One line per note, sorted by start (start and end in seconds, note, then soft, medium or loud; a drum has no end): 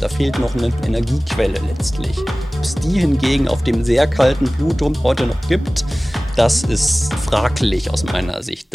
0.11 0.27 D2 loud
0.11 0.25 D3 medium
0.11 open hi-hat loud
0.24 0.36 A3 medium
0.35 0.49 C3 medium
0.35 kick loud
0.35 clap loud
0.35 closed hi-hat medium
0.48 0.60 D4 medium
0.48 closed hi-hat medium
0.59 0.76 D2 medium
0.59 0.66 D3 medium
0.59 clap soft
0.59 open hi-hat loud
0.72 0.84 D3 medium
0.72 closed hi-hat soft
0.83 0.90 D4 loud
0.83 kick loud
0.83 closed hi-hat medium
0.96 1.02 D2 medium
0.96 closed hi-hat medium
1.07 1.24 D2 loud
1.07 1.14 C3 medium
1.07 open hi-hat loud
1.20 closed hi-hat soft
1.31 1.48 D2 loud
1.31 1.36 D3 loud
1.31 kick loud
1.31 clap loud
1.31 closed hi-hat medium
1.45 closed hi-hat medium
1.55 1.72 D2 loud
1.55 1.70 D3 medium
1.55 open hi-hat loud
1.69 1.78 D4 medium
1.80 kick loud
1.80 closed hi-hat medium
1.93 2.02 D3 loud
1.93 closed hi-hat medium
2.04 2.21 D2 loud
2.04 2.11 C3 medium
2.04 kick medium
2.04 open hi-hat loud
2.17 2.21 D3 medium
2.17 2.66 G4 medium
2.28 kick loud
2.28 clap loud
2.28 closed hi-hat medium
2.41 2.45 E3 medium
2.41 closed hi-hat medium
2.52 2.69 D2 loud
2.52 2.67 D3 loud
2.52 open hi-hat loud
2.65 2.75 D4 medium
2.65 closed hi-hat soft
2.77 2.87 D3 loud
2.77 kick loud
2.77 closed hi-hat medium
2.90 2.99 D3 loud
2.90 closed hi-hat medium
3.01 3.17 D2 loud
3.01 3.08 C3 medium
3.01 open hi-hat loud
3.14 3.20 D3 loud
3.14 closed hi-hat soft
3.25 3.32 D2 medium
3.25 3.42 D2 loud
3.25 kick loud
3.25 clap loud
3.25 closed hi-hat medium
3.38 3.42 D3 medium
3.38 closed hi-hat medium
3.49 3.66 D2 loud
3.49 3.56 D3 medium
3.49 open hi-hat loud
3.62 3.68 D3 medium
3.73 kick loud
3.73 closed hi-hat medium
3.87 closed hi-hat medium
3.98 4.14 D2 medium
3.98 4.12 D3 medium
3.98 open hi-hat loud
4.11 4.23 A3 medium
4.22 4.36 C3 medium
4.22 kick loud
4.22 clap loud
4.22 closed hi-hat medium
4.35 4.47 D4 medium
4.35 closed hi-hat medium
4.46 4.63 D2 loud
4.46 4.53 D3 medium
4.46 clap soft
4.46 open hi-hat loud
4.59 4.72 D3 medium
4.59 closed hi-hat soft
4.70 4.77 D4 loud
4.70 kick loud
4.70 closed hi-hat medium
4.83 4.89 D2 medium
4.83 closed hi-hat soft
4.94 5.11 D2 loud
4.94 5.02 C3 medium
4.94 open hi-hat loud
5.08 closed hi-hat soft
5.18 5.35 D2 loud
5.18 5.23 D3 loud
5.18 kick loud
5.18 clap loud
5.18 closed hi-hat medium
5.32 closed hi-hat soft
5.43 5.59 D2 loud
5.43 5.57 D3 medium
5.43 open hi-hat loud
5.56 5.65 D4 medium
5.67 kick loud
5.67 closed hi-hat medium
5.80 5.89 D3 loud
5.80 closed hi-hat soft
5.91 6.08 D2 loud
5.91 5.98 C3 medium
5.91 kick medium
5.91 open hi-hat loud
6.04 6.08 D3 medium
6.04 closed hi-hat soft
6.15 kick loud
6.15 clap loud
6.15 closed hi-hat medium
6.28 6.32 E3 medium
6.28 closed hi-hat soft
6.40 6.56 D2 medium
6.40 6.54 D3 loud
6.40 open hi-hat loud
6.53 6.62 D4 medium
6.53 closed hi-hat soft
6.64 6.75 D3 loud
6.64 kick loud
6.64 closed hi-hat medium
6.77 6.86 D3 loud
6.77 closed hi-hat soft
6.88 7.05 D2 loud
6.88 6.95 D2 medium
6.88 open hi-hat loud
7.01 7.10 D3 loud
7.01 closed hi-hat soft
7.12 7.29 D2 medium
7.12 7.23 D4 loud
7.12 kick loud
7.12 clap loud
7.12 closed hi-hat medium
7.25 7.29 D3 loud
7.25 closed hi-hat soft
7.36 7.53 D2 loud
7.36 7.44 D4 loud
7.36 open hi-hat loud
7.49 7.56 D3 loud
7.49 closed hi-hat soft
7.61 kick loud
7.61 closed hi-hat medium
7.74 closed hi-hat soft
7.85 8.01 D2 loud
7.85 7.99 D3 medium
7.85 open hi-hat loud
7.98 8.10 A3 medium
8.09 8.23 C3 medium
8.09 kick loud
8.09 clap loud
8.09 closed hi-hat medium
8.22 8.30 D4 medium
8.22 closed hi-hat soft